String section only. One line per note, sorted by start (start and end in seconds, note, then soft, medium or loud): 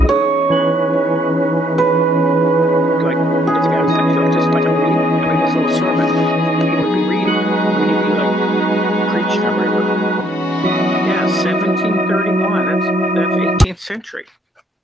0.09 6.81 E3 medium
0.09 10.19 B3 medium
0.09 6.81 C#4 medium
0.09 10.19 G#4 medium
6.83 10.18 F#3 medium
6.83 10.19 D#4 medium
10.21 11.89 E3 medium
10.21 11.89 B3 medium
10.21 11.89 C#4 medium
10.21 11.89 F#4 medium
13.59 13.64 C#3 medium
13.59 13.64 E3 medium
13.59 13.64 B3 medium
13.59 13.64 E4 medium